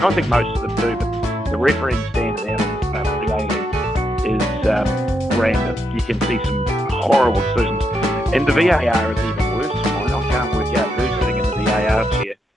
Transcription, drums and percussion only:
0.10 snare, tambourine
0.22 snare
0.32 kick, closed hi-hat, tambourine
0.55 kick, closed hi-hat, tambourine
0.68 snare
0.78 snare, clap, closed hi-hat, tambourine
1.00 kick, closed hi-hat, tambourine
1.12 snare
1.23 kick, closed hi-hat, tambourine
1.45 kick, closed hi-hat, tambourine
1.68 snare, clap, closed hi-hat, tambourine
1.91 kick, closed hi-hat, tambourine
2.14 kick, closed hi-hat
2.37 closed hi-hat, tambourine
2.59 snare, clap, closed hi-hat, tambourine
2.82 kick, closed hi-hat, tambourine
2.94 snare
3.05 kick, closed hi-hat, tambourine
3.27 kick, closed hi-hat
3.39 closed hi-hat
3.50 snare, clap, closed hi-hat, tambourine
3.73 kick, open hi-hat, tambourine
3.95 kick, closed hi-hat
4.18 kick, closed hi-hat, tambourine
4.41 snare, clap, closed hi-hat, tambourine
4.63 kick, closed hi-hat, tambourine
4.75 snare
4.86 kick, closed hi-hat, tambourine
4.97 closed hi-hat
5.08 kick, closed hi-hat
5.20 closed hi-hat
5.31 snare, clap, closed hi-hat, tambourine
5.54 kick, closed hi-hat, tambourine
5.77 closed hi-hat
5.99 kick, closed hi-hat, tambourine
6.12 snare
6.21 snare, clap, closed hi-hat, tambourine
6.44 kick, closed hi-hat, tambourine
6.67 kick, closed hi-hat, tambourine
6.78 closed hi-hat
6.89 kick, closed hi-hat, tambourine
7.01 closed hi-hat
7.12 snare, clap, closed hi-hat, tambourine
7.35 kick, closed hi-hat, tambourine
7.58 kick, closed hi-hat, tambourine
7.80 kick, closed hi-hat, tambourine
7.93 snare
8.03 snare, clap, closed hi-hat, tambourine
8.26 kick, closed hi-hat, tambourine
8.38 snare
8.48 kick, closed hi-hat, tambourine
8.60 closed hi-hat
8.71 kick, closed hi-hat
8.94 snare, clap, closed hi-hat, tambourine
9.17 kick, closed hi-hat, tambourine
9.40 kick, closed hi-hat, tambourine
9.63 closed hi-hat, tambourine
9.75 snare
9.85 snare, clap, closed hi-hat, tambourine
10.08 kick, closed hi-hat, tambourine
10.20 snare
10.30 kick, closed hi-hat, tambourine
10.42 closed hi-hat
10.52 kick, closed hi-hat, tambourine
10.65 closed hi-hat
10.76 snare, clap, closed hi-hat, tambourine
10.98 kick, closed hi-hat, tambourine
11.21 kick, closed hi-hat
11.44 kick, closed hi-hat, tambourine
11.67 snare, clap, closed hi-hat, tambourine
11.89 kick, closed hi-hat, tambourine
12.01 snare
12.12 kick, closed hi-hat, tambourine

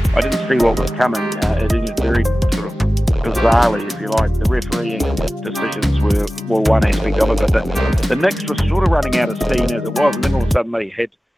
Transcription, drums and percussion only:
0.05 kick, shaker
0.22 closed hi-hat, shaker
0.32 snare, closed hi-hat, shaker
0.60 cross-stick, closed hi-hat, shaker
0.77 closed hi-hat, shaker
0.87 closed hi-hat, shaker
1.04 shaker
1.15 closed hi-hat, shaker
1.32 cross-stick, closed hi-hat, shaker
1.42 snare, closed hi-hat, shaker
1.60 cross-stick, shaker
1.70 kick, closed hi-hat, shaker
1.87 closed hi-hat, shaker
1.97 closed hi-hat, shaker
2.14 shaker
2.25 shaker
2.42 kick, closed hi-hat, shaker
2.52 snare, closed hi-hat, shaker
2.69 shaker
2.80 closed hi-hat
2.97 closed hi-hat, shaker
3.08 kick, closed hi-hat, shaker
3.25 shaker
3.35 closed hi-hat, shaker
3.52 kick, cross-stick, closed hi-hat, shaker
3.63 snare, closed hi-hat, shaker
3.80 cross-stick, shaker
3.90 snare, closed hi-hat, shaker
4.07 shaker
4.12 closed hi-hat
4.18 closed hi-hat, shaker
4.35 shaker
4.45 kick, shaker
4.62 closed hi-hat, shaker
4.73 snare, closed hi-hat, shaker
4.90 shaker
5.00 closed hi-hat, shaker
5.09 cross-stick
5.17 closed hi-hat, shaker
5.28 closed hi-hat, shaker
5.45 shaker
5.55 closed hi-hat, shaker
5.72 cross-stick, closed hi-hat, shaker
5.83 snare, closed hi-hat, shaker
6.00 cross-stick, shaker
6.07 kick, cross-stick, closed hi-hat, shaker
6.15 cross-stick, shaker
6.19 shaker
6.23 shaker
6.27 closed hi-hat, shaker
6.30 shaker
6.33 shaker
6.35 closed hi-hat, shaker
6.38 shaker
6.55 shaker
6.65 closed hi-hat, shaker
6.82 kick, closed hi-hat, shaker
6.93 snare, closed hi-hat, shaker
7.21 closed hi-hat, shaker
7.38 closed hi-hat, shaker
7.48 kick, closed hi-hat, shaker
7.65 shaker
7.76 shaker
7.93 kick, cross-stick, shaker
7.98 closed hi-hat, shaker
8.03 snare, closed hi-hat, shaker
8.13 shaker
8.20 cross-stick, shaker
8.31 snare, closed hi-hat, shaker
8.37 closed hi-hat
8.40 closed hi-hat
8.48 closed hi-hat, shaker
8.58 closed hi-hat, shaker
8.75 shaker
8.86 kick
9.03 closed hi-hat, shaker
9.13 snare, closed hi-hat, shaker
9.22 shaker
9.30 shaker
9.35 shaker
9.41 closed hi-hat, shaker
9.45 closed hi-hat
9.49 cross-stick, closed hi-hat
9.54 closed hi-hat
9.58 closed hi-hat, shaker
9.68 closed hi-hat, shaker
9.86 shaker
9.96 closed hi-hat, shaker
10.13 cross-stick, closed hi-hat, shaker
10.23 snare, closed hi-hat, shaker
10.41 cross-stick, shaker
10.51 kick, closed hi-hat, shaker

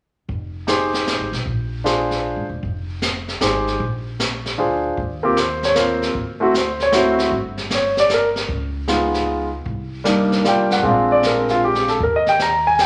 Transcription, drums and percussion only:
0.29 brush sweep, kick
0.68 snare, hi-hat pedal
0.94 snare
1.07 snare, hi-hat pedal
1.33 snare
1.46 brush sweep, kick
1.86 snare, hi-hat pedal
2.11 snare
2.63 brush sweep, kick
3.02 snare, hi-hat pedal
3.28 snare
3.41 snare, hi-hat pedal
3.67 snare
3.80 brush sweep, kick
4.20 snare, hi-hat pedal
4.46 snare
4.97 brush sweep, kick
5.37 snare, hi-hat pedal
5.63 snare
5.75 snare, hi-hat pedal
6.02 snare
6.15 brush sweep, kick
6.54 snare, hi-hat pedal
6.80 snare
6.92 snare, hi-hat pedal
7.19 snare
7.32 brush sweep, kick
7.58 snare
7.70 snare, hi-hat pedal
7.97 snare
8.09 snare, hi-hat pedal
8.36 snare
8.49 brush sweep, kick
8.88 snare, hi-hat pedal
9.14 snare
9.66 brush sweep, kick
10.05 snare, hi-hat pedal
10.32 snare
10.45 snare, hi-hat pedal
10.70 snare
10.83 brush sweep, kick
11.23 snare, hi-hat pedal
11.48 snare
11.75 snare
11.88 snare
12.00 brush sweep, kick
12.26 snare
12.39 snare, hi-hat pedal
12.79 snare, hi-hat pedal

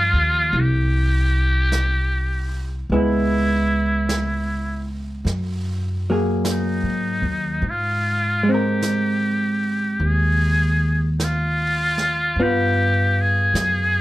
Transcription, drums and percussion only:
0.55 brush sweep
1.72 brush sweep, snare, hi-hat pedal
2.90 brush sweep
4.09 brush sweep, snare, hi-hat pedal
5.27 brush sweep, snare
6.45 brush sweep, snare, hi-hat pedal
7.64 brush sweep
8.82 brush sweep, snare, hi-hat pedal
10.01 brush sweep
11.20 brush sweep, snare, hi-hat pedal
11.98 snare
12.38 brush sweep
13.55 brush sweep, snare, hi-hat pedal

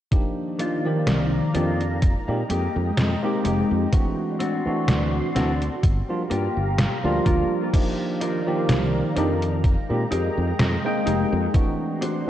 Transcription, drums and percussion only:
0.12 kick, closed hi-hat
0.59 closed hi-hat
1.07 snare, closed hi-hat
1.55 closed hi-hat
1.81 closed hi-hat
2.02 kick, closed hi-hat
2.50 closed hi-hat
2.97 snare, closed hi-hat
3.45 closed hi-hat
3.93 kick, closed hi-hat
4.40 closed hi-hat
4.88 snare, closed hi-hat
5.36 snare, closed hi-hat
5.62 closed hi-hat
5.83 kick, closed hi-hat
6.31 closed hi-hat
6.78 snare, closed hi-hat
7.26 kick, closed hi-hat
7.74 kick, closed hi-hat, crash
8.21 closed hi-hat
8.69 snare, closed hi-hat
9.16 closed hi-hat
9.42 closed hi-hat
9.64 kick, closed hi-hat
10.12 closed hi-hat
10.59 snare, closed hi-hat
11.07 closed hi-hat
11.54 kick, closed hi-hat
12.02 closed hi-hat

